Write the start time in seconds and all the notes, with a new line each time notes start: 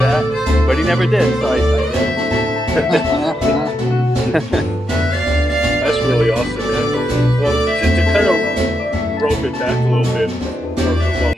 Already playing: A4 D5
0.09 A1 D3 A3 C4 F#4 A4, brush sweep, snare
0.30 A4 C5
0.45 D2 D3 A3 C4 D4 E4 F#4 A4, snare, hi-hat pedal
0.68 B4 D5, snare
0.82 B1 D3 A3 C4 F#4 A4, brush sweep, snare
0.97 G4 B4
1.04 A4 C5
1.19 C2 D3 A3 C4 F#4 A4, snare, hi-hat pedal
1.41 C4 D4 E4 F#4 A4 C5 D5, snare
1.56 D2 D3 A3 C4 F#4 A4, brush sweep, snare
1.78 C5 E5
1.93 F#2 D3 A3 C4 F#4 A4, snare, hi-hat pedal
2.16 C4 D4 E4 F#4 A4, snare
2.30 A2 D3 A3 C4 F#4 A4 A5, brush sweep, snare
2.56 A5
2.67 D3 E3 A3 C4 F#4 A4 F#5, snare, hi-hat pedal
2.81 E5
2.91 A5, snare
3.04 D3 A3 C4 D4 E4 F#4 A4 E5, brush sweep, snare
3.17 D5
3.30 B4
3.40 C3 D3 A3 C4 F#4 A4 E5, snare, hi-hat pedal
3.54 B4
3.65 A4, snare
3.77 B2 D3 A3 C4 F#4 A4, brush sweep, snare
3.91 F#4
4.15 A2 D3 A3 C4 F#4 A4, snare, hi-hat pedal
4.39 snare
4.50 G2 D3 F3 B3 D4 F4 G4 A4, brush sweep, snare
4.88 F2 D3 F3 B3 D4 G4 B4 E5, snare, hi-hat pedal
5.11 D5 F5, snare
5.25 D2 D3 F3 B3 D4 G4, brush sweep, snare
5.48 D5 F5, snare
5.62 A1 D3 F3 B3 D4 G4, snare, hi-hat pedal
5.85 A4 D5, snare
5.99 B1 D3 F3 B3 D4 G4, brush sweep, snare
6.20 G4 B4, muted upright bass stroke
6.35 G1 D3 F3 B3 D4 G4, snare, hi-hat pedal
6.58 A4 D5, snare
6.72 A1 D3 F3 B3 D4 G4, brush sweep, snare
6.94 B3 D4 F4 G4 A4 B4
7.09 B1 D3 F3 B3 D4 G4, snare, hi-hat pedal
7.33 muted upright bass stroke
7.44 D2 D3 A3 C4 F#4 A4 D5, brush sweep, snare
7.66 C5 E5
7.82 E2 D3 A3 C4 F#4 A4, snare, hi-hat pedal
8.05 C4 D4 E4 F#4 A4, snare
8.19 F#2 D3 A3 C4 F#4 A4, brush sweep, snare
8.42 C4 D4 E4 F#4 B4 D5
8.56 E2 D3 A3 C4 F#4 A4, snare, hi-hat pedal
8.80 D5
8.92 F#2 C#3 E3 A3 C#4 E4 F#4 A4 E5, brush sweep, snare
9.17 A5
9.29 C#3 E3 A3 C#4 F#4 B5, snare, hi-hat pedal
9.53 A5, snare
9.66 B2 F#3 A3 D#4 F#4, brush sweep, snare
9.90 B3 C4 D#4 F#4 A4
10.03 F#2 B2 F#3 A3 D#4 F#4, snare, hi-hat pedal
10.27 snare
10.40 E2 E3 B3 C4 D4 D#4 F4 G4 G#4 C5, brush sweep, snare
10.63 B3 D4 E4 G4 B4
10.77 E2 E3 B3 D4 G4 D5, snare, hi-hat pedal
11.00 B4 E5, snare
11.13 D2 E3 B3 D4 G4, brush sweep, snare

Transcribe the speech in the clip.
that, but he never did. So I I did it. That's really awesome, man. Well, to, to kind of rope it back a little bit before we move on